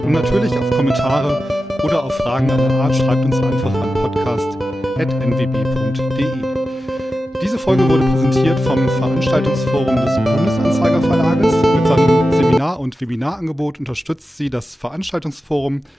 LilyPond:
\new Staff \with { instrumentName = "Nylon-string guitar" } { \time 6/8 \key c \major \tempo 4. = 48 << { r32 b'32 b'32 b'32 r32 b'32 b'32 b'32 r32 e''32 e''32 e''32 r32 d''32 d''32 d''32 r32 d''32 d''32 d''32 r32 d''32 d''32 d''32 | r32 c''32 c''32 c''32 r32 c''32 c''32 c''32 r32 b'32 b'32 b'32 r32 a'32 a'32 a'32 r32 a'32 a'32 a'32 r32 b'32 b'32 b'32 | r32 c''32 c''32 c''32 r32 c''32 c''32 c''32 r32 c''32 c''32 c''32 r32 c''32 c''32 c''32 r32 c''32 c''32 c''32 r32 c''32 c''32 c''32 | r32 g'32 g'32 g'32 r32 g'32 g'32 g'32 r32 b'32 b'32 b'32 r32 c''32 c''32 c''32 r32 c''32 c''32 c''32 r32 e''32 e''32 e''32 |
r32 d''32 d''32 d''32 r32 d''32 d''32 d''32 r32 b'32 b'32 b'32 r32 a'32 a'32 a'32 r32 a'32 a'32 a'32 r32 a'32 a'32 a'32 | } \\ { b,4. g4. | c4. g,4. | c4. c'4. | c8 c'8 g8 c'8 g8 c'8 |
a,8 c'8 e8 c'8 e8 c'8 | } >> }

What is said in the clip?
Und natürlich auf Kommentare oder auf Fragen aller Art schreibt uns einfach an podcast.nwb.de. Diese Folge wurde präsentiert vom Veranstaltungsforum des Bundesanzeigerverlages. Mit seinem Seminar- und Webinarangebot unterstützt sie das Veranstaltungsforum